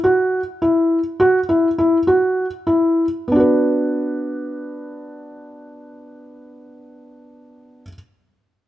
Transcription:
0.04 F#4
0.62 E4
1.20 F#4
1.49 E4
1.78 E4
2.07 F#4
2.67 E4
3.28 B3
3.32 D4 F#4
3.40 B4

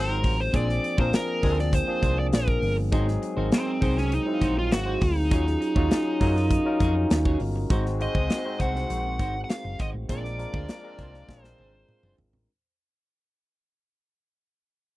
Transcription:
Already playing: G#1 F#3 G#3 C4 D#4 F4 G#4 A#4 C5
0.08 D#4 F#4 C5
0.23 A1 D#4 F#4 C5, kick, open hi-hat
0.38 C5, muted clean electric guitar stroke
0.53 A#1 F3 A#3 C4 D4 G#4 C5 D5, kick, closed hi-hat
0.68 muted clean electric guitar stroke, snare
0.83 muted clean electric guitar stroke, closed hi-hat
0.97 A#1 F3 A#3 C4 D4 G#4 A#4 C5, kick
1.13 A#4, snare, closed hi-hat
1.28 muted clean electric guitar stroke
1.42 D2 F3 G#3 A#3 C4 D4 G#4 C5, kick, open hi-hat
1.58 D5, muted clean electric guitar stroke, snare
1.73 C5, kick, closed hi-hat
1.87 F3 A#3 C4 D4 G#4, muted clean electric guitar stroke
2.02 C2 D4 G#4 C5, kick, closed hi-hat
2.17 D5, muted clean electric guitar stroke
2.32 A#1 A#4, muted clean electric guitar stroke, snare, closed hi-hat
2.47 muted clean electric guitar stroke, kick
2.62 G1, open hi-hat
2.77 muted clean electric guitar stroke
2.92 G#1 F#3 G#3 C4 D#4 F#4 G#4 C5, kick, closed hi-hat
3.07 muted clean electric guitar stroke, snare
3.22 muted clean electric guitar stroke, closed hi-hat
3.36 G#1 F#3 G#3 C4 D#4 F#4 A#4 C5
3.52 C4, muted clean electric guitar stroke, snare, closed hi-hat
3.67 muted clean electric guitar stroke
3.81 C2 F#3 G#3 C4 D#4 F#4 G#4 C5, kick, open hi-hat
3.96 C#4, muted clean electric guitar stroke, snare
4.12 D#4, closed hi-hat
4.26 F#3 G#3 C4 D#4 E4, muted clean electric guitar stroke
4.34 F5
4.41 A#1 D#4 F#4 C5, kick, closed hi-hat
4.56 F4, muted clean electric guitar stroke
4.71 G#1 F#4, muted clean electric guitar stroke, snare, closed hi-hat
4.86 D#4 F#4 C5
5.01 D2 D#4, muted clean electric guitar stroke, kick, open hi-hat
5.16 muted clean electric guitar stroke
5.31 D#2 F#3 C#4 D#4 F4 F#4 G#4 C#5, kick, closed hi-hat
5.47 muted clean electric guitar stroke, snare
5.61 muted clean electric guitar stroke, closed hi-hat
5.75 D#2 F#3 C#4 D#4 F4 F#4 G#4 C#5, kick
5.91 muted clean electric guitar stroke, snare, closed hi-hat
6.06 muted clean electric guitar stroke
6.20 F#2 F#3 C#4 D#4 F4 F#4 G#4 A#4 C#5, kick, open hi-hat
6.36 muted clean electric guitar stroke, snare
6.51 kick, closed hi-hat
6.65 C#4 D#4 F4 F#4 A#4, muted clean electric guitar stroke
6.80 F2 F#4 G#4 C#5, kick, closed hi-hat
6.95 muted clean electric guitar stroke
7.10 D#2, muted clean electric guitar stroke, snare, closed hi-hat
7.25 F#4 G#4 C#5, kick
7.40 G1, muted clean electric guitar stroke, open hi-hat
7.56 muted clean electric guitar stroke
7.70 G#1 G#3 C4 D#4 F#4 C5, kick, closed hi-hat
7.85 muted clean electric guitar stroke, snare
8.00 G#3 C4 D#4 F#4 C5 D#5, muted clean electric guitar stroke, closed hi-hat
8.15 C#2 D#4 F#4 C5, kick
8.30 snare, closed hi-hat
8.45 G#3 C4 D#4 F#4 C5, muted clean electric guitar stroke
8.60 C2 D#4 F#4 C5 F#5, kick, closed hi-hat
8.75 muted clean electric guitar stroke, snare
8.90 A#1 G#3 C4 D#4 F#4 A#4, closed hi-hat
8.97 C5
9.05 muted clean electric guitar stroke
9.19 G#1 D#4 F#4 C5, kick, closed hi-hat
9.35 muted clean electric guitar stroke
9.44 F#5
9.50 F5, snare, closed hi-hat
9.64 F#1, muted clean electric guitar stroke
9.79 G#1 D#4 F#4 C5 D#5, kick, closed hi-hat
9.94 A1, muted clean electric guitar stroke
10.09 A#1 F3 G#3 A#3 C4 D4 F4 G#4 A#4 C5 D5, kick, closed hi-hat
10.24 muted clean electric guitar stroke, snare
10.38 G#3 C4 D4 F4 A#4, muted clean electric guitar stroke, closed hi-hat
10.53 D2 D4 G#4 C5, kick
10.69 snare, closed hi-hat
10.83 G#3 C4 D4 F4 A#4, muted clean electric guitar stroke
10.98 C2 D4 G#4 C5, kick, closed hi-hat
11.14 muted clean electric guitar stroke, snare
11.28 A#1 G#3 C4 D4 F4 G#4, kick, snare
11.36 A#4
11.43 C5, muted clean electric guitar stroke, snare
11.58 G#1 D4 G#4 C5, high tom
11.74 muted clean electric guitar stroke
11.89 muted clean electric guitar stroke, mid tom
12.03 F#1 D4 G#4 C5, mid tom
12.18 G#1, muted clean electric guitar stroke, floor tom
12.33 A1, muted clean electric guitar stroke, floor tom

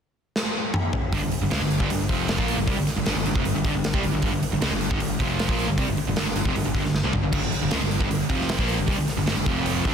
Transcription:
0.36 snare
0.74 mid tom
0.93 floor tom
1.12 G1 G2 D3, kick, open hi-hat
1.21 G1 G2 D3
1.31 muted picked electric bass stroke, muted distorted electric guitar stroke, open hi-hat
1.42 G1 G2 D3
1.51 C#2 C#3 G#3, snare, open hi-hat
1.60 G1 G2 D3
1.71 open hi-hat
1.80 G1 G2 D3, kick
1.89 G1 G2 D3, open hi-hat
2.09 F1 F2 C3 F3, kick, open hi-hat
2.29 snare, open hi-hat
2.38 A#1 A#2 F3 A#3, kick
2.48 open hi-hat
2.56 G1 G2 D3
2.67 C2 C3 G3, kick, open hi-hat
2.76 G1 G2 D3
2.87 muted picked electric bass stroke, muted distorted electric guitar stroke, snare, open hi-hat
2.96 G1 G2 D3
3.06 G1 G2 D3, snare, open hi-hat
3.16 G1 G2 D3
3.26 G1 G2 D3, open hi-hat
3.35 F1 F2 C3, kick
3.45 G1 G2 D3, open hi-hat
3.54 G1 G2 D3
3.64 G1 G2 D3, kick, open hi-hat
3.74 G1 G2 D3
3.84 snare, open hi-hat
3.94 C2 C3 G3, kick
4.03 G1 G2 D3, open hi-hat
4.14 G1 G2 D3
4.22 G1 G2 D3, kick, open hi-hat
4.32 G1 G2 D3
4.42 muted picked electric bass stroke, muted distorted electric guitar stroke, open hi-hat
4.51 G1 G2 D3
4.61 C#2 C#3 G#3, snare, open hi-hat
4.71 G1 G2 D3
4.81 open hi-hat
4.91 G1 G2 D3, kick
5.00 G1 G2 D3, open hi-hat
5.20 F1 F2 C3 F3, kick, open hi-hat
5.39 snare, open hi-hat
5.49 A#1 A#2 F3 A#3, kick
5.59 open hi-hat
5.68 G1 G2 D3
5.78 C2 C3 G3, kick, open hi-hat
5.88 G1 G2 D3
5.97 muted picked electric bass stroke, muted distorted electric guitar stroke, open hi-hat
6.07 G1 G2 D3
6.16 G1 G2 D3, snare, open hi-hat
6.26 G1 G2 D3
6.36 G1 G2 D3, open hi-hat
6.45 F1 F2 C3, kick
6.55 G1 G2 D3, open hi-hat
6.65 G1 G2 D3
6.74 G1 G2 D3, kick, open hi-hat
6.84 G1 G2 D3, snare
6.95 snare
7.04 C2 C3 G3
7.13 G1 G2 D3, floor tom
7.23 G1 G2 D3
7.33 G1 G2 D3, kick, crash
7.43 G1 G2 D3
7.52 muted picked electric bass stroke, muted distorted electric guitar stroke, open hi-hat
7.62 G1 G2 D3
7.71 C#2 C#3 G#3, snare, open hi-hat
7.81 G1 G2 D3
7.91 open hi-hat
8.00 G1 G2 D3, kick
8.10 G1 G2 D3, open hi-hat
8.29 F1 F2 C3 F3, kick, open hi-hat
8.40 snare
8.49 snare, open hi-hat
8.58 A#1 A#2 F3 A#3, kick
8.68 open hi-hat
8.79 G1 G2 D3
8.88 C2 C3 G3, kick, open hi-hat
8.98 G1 G2 D3
9.07 muted distorted electric guitar stroke, muted picked electric bass stroke, snare, open hi-hat
9.17 G1 G2 D3
9.26 G1 G2 D3, snare, open hi-hat
9.37 G1 G2 D3
9.46 F1 F2 C3 F3, kick, open hi-hat
9.66 open hi-hat
9.85 D2 D3 A3 D4, kick, open hi-hat

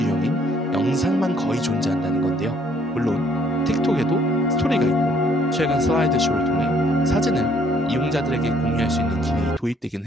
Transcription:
Already playing: D#3 A#3 C#4 F#4 F5
2.10 D#2 D#3
2.32 C#4
2.38 A#3
2.77 F5
2.85 F#4
7.86 D#2
8.55 C4
8.94 G#4
9.07 C5
9.38 F4

